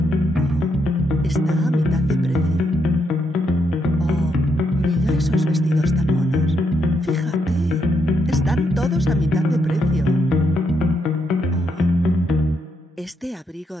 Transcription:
Already playing: D#2
0.12 F#3
0.35 D#2 C#3
0.49 D#2
0.62 F#3
0.74 C#2
0.86 F3, muted fingered electric bass stroke
0.99 C#2
1.11 D#3
1.35 D#3 F#3
1.49 F3
1.74 D#3
1.85 C#2 F3
2.10 C3 F#3
2.35 F2 D#3
2.60 F#3
2.73 D#2
2.85 F3
3.10 D#3
3.35 F#3
3.48 F2 F3
3.73 D#3
3.85 D#2 F3
4.09 F#3
4.34 D#2 C#3
4.47 D#2
4.59 F#3
4.72 C#2
4.83 F3, muted fingered electric bass stroke
4.96 C#2
5.09 D#3
5.33 D#3 F#3
5.47 F3
5.72 D#3
5.84 C#2 F3
6.08 C3 F#3
6.34 F2 D#3
6.58 F#3
6.72 D#2
6.83 F3
7.09 D#3
7.34 F#3
7.47 F2, muted clean electric guitar stroke
7.71 D#3
7.83 D#2 F3
8.08 F#3
8.32 D#2 C#3
8.45 D#2
8.58 F#3
8.71 C#2
8.82 F3, muted fingered electric bass stroke
8.95 C#2
9.07 D#3
9.32 D#3 F#3
9.45 F3
9.70 muted clean electric guitar stroke
9.82 C#2 F3
10.06 C3 F#3
10.31 F2 D#3
10.56 F#3
10.69 D#2
10.81 F3
11.05 D#3
11.30 F#3
11.43 F2 F3
11.69 muted clean electric guitar stroke
11.80 F2 F3
12.05 F#3
12.29 D#2 D#3

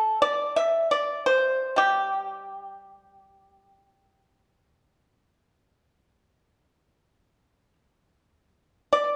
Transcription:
Already playing: G3 A4
0.22 D5
0.56 E5
0.91 D5
1.26 C5
1.76 G3 G4
8.93 D5

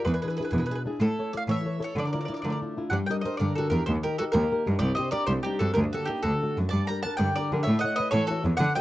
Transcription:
0.05 E2 E3 G#4 B4
0.14 G#4 B4
0.22 D4 E4 G#4 B4
0.28 G#4 B4
0.37 D4 E4 G#4 B4
0.41 G#4 B4
0.51 E2 B2 G#4 B4
0.58 G#4 B4
0.66 G#4 B4
0.70 D4 E4 G#4
0.75 B4
0.86 D4 E4 G#4
1.00 A2 A3 E4 A4
1.19 E4 A4 C#5
1.33 E4 A4 C#5 D5
1.37 F5
1.48 A2 E3 C#5 E5
1.65 E4 A4 C#5
1.80 E4 A4 C#5
1.84 C#5
1.96 D3 A4 D5
2.05 A#4 D5
2.13 D4 E4 F4 A#4 D5
2.21 A#4 D5
2.25 D4 A#4 D5
2.29 E4 F4
2.34 A#4 D5
2.42 D3 A3 A#4 D5
2.50 A#4 D5
2.62 D4 E4 F4
2.77 D4 E4 F4
2.90 G2 G3 D5 F#5
3.06 D4 G4 G5
3.11 A#4 D#5
3.21 D4 G4 C5 D#5
3.26 A#4
3.37 G2 D3 A#4 D5
3.55 D4 F#4 G4 A4 A#4
3.70 E2 D4 G4 A#4
3.86 D#2 D#3 G4 C5
4.03 D#4 G4 A#4
4.18 D#4 F#4 G4 A4 A#4
4.32 D#2 A#3 G4 A#4
4.52 D#4 G4 A#4
4.66 G2 D#4 G4 A#4
4.79 C2 C3 G4 D5
4.95 C4 D4 G4 C5 D#5
5.11 C4 D4 G4 A#4 D5
5.27 C2 G3 G4 C5
5.43 C4 D4 D#4 G4
5.59 G2 C4 D4 F#4 G4 A4
5.74 D2 D3 G4 A#4
5.93 A#3 D4 F#4 G4 A4
6.05 A#3 D4 D#4 G4
6.10 G4
6.23 D2 D3 F#4 A4
6.43 A3 D4 F#4
6.57 F#2 A3 D4 F#4
6.69 G2 D5 A5
6.73 G3
6.87 D4 G4 A#4 G5 A#5
7.03 D4 G4 A#4 F#5 A5
7.17 G2 D3 D5 G5
7.36 D4 G4 A#4 D5
7.52 D3 D4 G4 A#4
7.63 C#5 E5
7.67 A2 A3
7.79 D#5 F#5
7.84 E4 A4 C#5
7.96 E4 A4 B4 D#5
8.00 C#5
8.11 A2 E3 A4 C#5
8.27 E4 F#4 A4
8.31 C#5
8.44 E2 E4 A4 C#5
8.57 D3 D5 F#5
8.75 D4 F#4 A4 D#5 G5

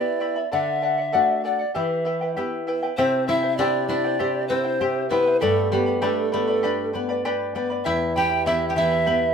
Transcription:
Already playing: B3 E4 G4 B4 D5 E5 G5 B5
0.20 E4 E5 G5 B5
0.36 E4 E5 B5
0.52 D3 A4 D5 E5 F#5
0.82 A4 D5 F#5
0.98 D5 F#5
1.12 A3 D4 F#4 A4 D5 F#5
1.44 A4 D5 F#5
1.59 D5 F#5
1.75 E3 E4 G4 B4 E5 G5
2.05 E4 B4 E5 G5
2.21 E4 B4 G5
2.36 B3 E4 G4 B4 E5 G5
2.67 E4 B4 E5 G5
2.83 E4 B4 G5
2.97 C3 C4 E4 G4 C5 E5 G5
3.28 E4 C5 E5 G5
3.43 E4 C5 G5
3.58 D4 E4 G4 C5 D5 E5 G5
3.88 D4 E4 C5 D5 E5 G5
4.05 E4 C5 G5
4.19 E4 G4 C5 E5 G5
4.48 C4 E4 C5 E5 G5
4.64 E4 C5 G5
4.81 E4 G4 C5 E5 G5
5.09 B3 E4 B4 C5 E5 G5
5.26 E4 C5 G5
5.40 G2 A3 G4 A4 B4 D5 G5 B5
5.72 G3 B3 G4 B4 D5 G5 B5
5.86 B4 D5 B5
6.01 A3 D4 G4 A4 B4 D5 G5 B5
6.32 A3 B3 A4 B4 D5 G5 B5
6.48 B4 D5 B5
6.63 D4 G4 B4 D5 G5 B5
6.93 B3 B4 D5 G5 B5
7.09 B4 D5 B5
7.25 D4 G4 B4 D5 G5 B5
7.55 B3 B4 D5 G5 B5
7.70 B4 D5 B5
7.85 E2 E4 G4 E5 G5 B5
8.16 E3 E4 G4 E5 G5 B5
8.30 E4 E5 B5
8.46 B3 E4 G4 E5 G5 B5
8.68 G4 G5
8.75 E3 E4 E5 G5 B5
8.91 E4 E5 B5
9.06 B3 E4 G4 E5 G5 B5

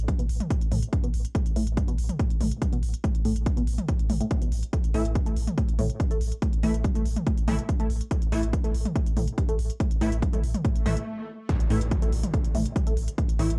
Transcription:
0.08 G2, kick, closed hi-hat
0.19 A1 B2, closed hi-hat
0.29 A1, open hi-hat
0.40 closed hi-hat, mid tom
0.51 A2, kick, closed hi-hat
0.61 A1, closed hi-hat
0.72 A1 A2, mid tom, open hi-hat
0.83 closed hi-hat
0.93 G2, kick, closed hi-hat
1.04 A1 B2, closed hi-hat
1.14 A1, open hi-hat
1.25 closed hi-hat
1.35 A2, kick, closed hi-hat
1.46 A1, closed hi-hat
1.56 A1 A2, open hi-hat
1.67 A1, closed hi-hat
1.77 G2, kick, closed hi-hat
1.88 A1 B2, closed hi-hat
1.98 A1, open hi-hat
2.09 closed hi-hat, mid tom
2.19 A2, kick, closed hi-hat
2.30 A1, closed hi-hat
2.41 A1 A2, mid tom, open hi-hat
2.52 closed hi-hat
2.62 G2, kick, closed hi-hat
2.73 A1 B2, closed hi-hat
2.83 A1, open hi-hat
2.94 closed hi-hat
3.04 A2, kick, closed hi-hat
3.15 A1, closed hi-hat
3.25 A1 A2, open hi-hat
3.36 A1, closed hi-hat
3.46 G2, kick, closed hi-hat
3.57 A1 B2, closed hi-hat
3.67 A1, open hi-hat
3.78 closed hi-hat, mid tom
3.88 A2, kick, closed hi-hat
3.99 A1, closed hi-hat
4.10 A1 A2, mid tom, open hi-hat
4.21 A2, closed hi-hat
4.31 A2, kick, closed hi-hat
4.42 A1 B2, closed hi-hat
4.52 A1, open hi-hat
4.63 closed hi-hat
4.73 A2, kick, closed hi-hat
4.84 A1, closed hi-hat
4.94 A1 A2 E3 A3 E4, open hi-hat
5.05 A1, closed hi-hat
5.15 G2, kick, closed hi-hat
5.26 A1 A3, closed hi-hat
5.36 A1, open hi-hat
5.47 closed hi-hat, mid tom
5.58 A2, kick, closed hi-hat
5.68 A1, closed hi-hat
5.79 A1 A2, mid tom, open hi-hat
5.90 closed hi-hat
6.00 G2, kick, closed hi-hat
6.11 A1 A3, closed hi-hat
6.21 A1, open hi-hat
6.32 closed hi-hat
6.42 A2, kick, closed hi-hat
6.53 A1, closed hi-hat
6.63 A1 A2 E3 A3 E4, open hi-hat
6.74 A1, closed hi-hat
6.84 G2, kick, closed hi-hat
6.95 A1 A3, closed hi-hat
7.05 A1, open hi-hat
7.16 closed hi-hat, mid tom
7.27 A2, kick, closed hi-hat
7.37 A1, closed hi-hat
7.48 A1 A2 E3 A3 E4, mid tom, open hi-hat
7.59 closed hi-hat
7.69 G2, kick, closed hi-hat
7.80 A1 A3, closed hi-hat
7.90 A1, open hi-hat
8.01 closed hi-hat
8.11 A2, kick, closed hi-hat
8.22 A1, closed hi-hat
8.32 A1 A2 E3 A3 E4, open hi-hat
8.43 A1, closed hi-hat
8.53 G2, kick, closed hi-hat
8.64 A1 A3, closed hi-hat
8.74 A1, open hi-hat
8.85 closed hi-hat, mid tom
8.96 A2, kick, closed hi-hat
9.06 A1, closed hi-hat
9.17 A1 A2, mid tom, open hi-hat
9.28 closed hi-hat
9.38 G2, kick, closed hi-hat
9.49 A1 A3, closed hi-hat
9.59 A1, open hi-hat
9.70 closed hi-hat
9.80 A2, kick, closed hi-hat
9.91 A1, closed hi-hat
10.01 A1 A2 E3 A3 E4, open hi-hat
10.12 A1, closed hi-hat
10.22 G2, kick, closed hi-hat
10.33 A1 A3, closed hi-hat, mid tom
10.43 A1, open hi-hat
10.54 closed hi-hat, mid tom
10.65 A2, kick, closed hi-hat, swell
10.76 A1, closed hi-hat
10.86 A1 A2 E3 A3 E4, mid tom, open hi-hat
10.97 closed hi-hat
11.49 A2, kick, closed hi-hat, impact
11.60 A1, closed hi-hat
11.70 A1 A2 E3 A3 E4, open hi-hat
11.81 A1, closed hi-hat
11.91 G2, kick, closed hi-hat
12.02 A1 A3, closed hi-hat
12.12 A1, open hi-hat
12.23 closed hi-hat, mid tom
12.34 A2, kick, closed hi-hat
12.45 A1, closed hi-hat
12.55 A1 A2, mid tom, open hi-hat
12.66 closed hi-hat
12.76 G2, kick, closed hi-hat
12.87 A1 A3, closed hi-hat
12.97 A1, open hi-hat
13.08 closed hi-hat
13.18 A2, kick, closed hi-hat
13.29 A1, closed hi-hat
13.39 A1 A2 E3 A3 E4, open hi-hat
13.50 A1, closed hi-hat

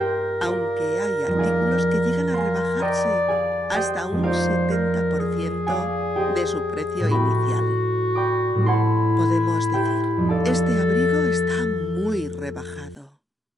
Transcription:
Already playing: G2 G3 A#3 C4 D4 F4 A#4 D5 F5 G5 A#5 D6
0.00 G4 C5 E5
0.42 F4 A#4 F5
0.47 D5
1.27 F2 G3
1.33 C4 D#4
1.39 G#4 D5 F5 G#5
2.33 C5 F5 C6
2.38 G#5
2.80 A#4 D5 D#5 G5 A#5
3.28 G#4 D5 F5 G#5
3.74 G4 C5 D#5 G5
4.12 F2 G#3
4.17 A#3 C4
4.22 D#4 F4 A#4 C5 D5 F5
4.71 A#4
5.19 G#4
5.67 G#4 D5 F5 G#5
6.16 G4 C5 D#5 G5
7.00 A2 G3
7.05 C4 D4
7.10 E4 F#4 B4 E5 B5
7.14 G5
8.15 D5 G5 B5 D6
8.55 A2 G3
8.60 C4 D4
8.65 E4 C5 F#5 A5 C6
9.74 G4 C5 E5 G5
10.17 F2 G3
10.23 C4 D#4
10.28 F4 A4 D5 F5 A5

